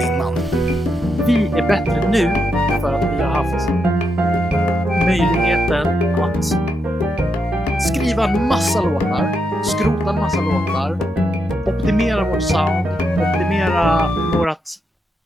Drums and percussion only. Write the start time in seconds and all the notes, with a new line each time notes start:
0.01 high bongo, high conga, claves
0.20 high bongo, high conga
0.36 high bongo, high conga
0.53 high bongo, high conga
0.68 low bongo, high conga, claves
0.86 low bongo, high conga
1.03 high conga
1.18 low bongo, high conga
1.35 high bongo, high conga, claves
1.54 high conga
1.69 high bongo, high conga
1.86 high conga, low conga, claves
2.02 high bongo, high conga
2.19 high conga
2.35 high bongo, low bongo, high conga, claves
2.53 high conga
2.68 high bongo, high conga, claves
2.85 high bongo, high conga
3.02 high bongo, high conga
3.19 high bongo, high conga
3.35 high bongo, high conga, claves
3.51 high bongo, high conga
3.68 high bongo, low bongo, high conga
3.85 high conga
4.01 high bongo, high conga, claves
4.19 high conga
4.34 high bongo, high conga
4.51 high conga, low conga, claves
4.68 high bongo, high conga
4.86 high conga
5.01 high bongo, low bongo, high conga, claves
5.19 high conga
5.34 high bongo, high conga, claves
5.51 high bongo, high conga
5.68 high bongo, high conga
5.85 high bongo
6.01 high bongo, high conga, claves
6.17 high bongo, high conga
6.34 low bongo, high conga
6.51 low bongo, high conga
6.68 high bongo, claves
6.85 high conga
7.01 high bongo, high conga
7.18 high conga, low conga, claves
7.34 high bongo, high conga
7.52 high conga
7.67 high bongo, low bongo, high conga, claves
7.85 high conga
8.00 high bongo, high conga, claves
8.18 high bongo, high conga
8.34 high bongo, high conga
8.51 high bongo, high conga
8.67 high bongo, high conga, claves
8.85 high bongo, high conga
9.00 high bongo, low bongo, high conga
9.18 high conga
9.33 high bongo, high conga, claves
9.51 high conga
9.67 high bongo, high conga
9.83 high conga, low conga, claves
10.01 high bongo, high conga
10.18 high conga
10.33 high bongo, low bongo, high conga, claves
10.51 high conga
10.67 high bongo, high conga, claves
10.83 high bongo, high conga
11.01 high bongo, high conga
11.17 high bongo, high conga
11.34 low bongo, claves
11.49 low bongo, low conga
11.83 low bongo, low conga
12.00 high bongo, high conga, claves
12.17 high conga
12.33 high bongo, high conga
12.50 high conga, low conga, claves
12.67 high bongo, high conga
12.83 high conga
13.00 high bongo, low bongo, claves
13.16 high conga
13.33 high bongo, high conga, claves
13.50 high bongo, high conga
13.67 high bongo, high conga
13.84 high bongo, high conga
13.99 high bongo, high conga, claves
14.17 high bongo, high conga
14.33 high bongo, low bongo, high conga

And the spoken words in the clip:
innan? Vi är bättre nu för att vi har haft möjligheten att skriva en massa låtar, skrota en massa låtar, optimera vårt sound, optimera vårt